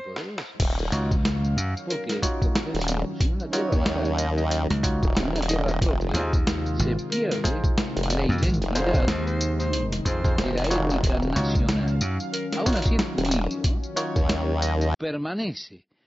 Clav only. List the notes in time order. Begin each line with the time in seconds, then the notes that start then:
0.92 D#4 F4 F#4 C#5
2.22 D#4 F4 F#4 C#5
3.53 D#4 F4 F#4 C#5
4.83 D#4 F4 F#4 C#5
6.14 D#4 F4 G#4 C5
7.44 D#4 F4 G#4 C5
8.75 D#4 F4 G#4 C5
10.05 D#4 F4 G#4 C5
10.24 D#4 F4 G#4 C5
10.70 D#4 F4 F#4 C#5
11.36 D#4 F4 F#4 C#5
12.66 D#4 F4 F#4 C#5
13.96 D#4 F4 F#4 C#5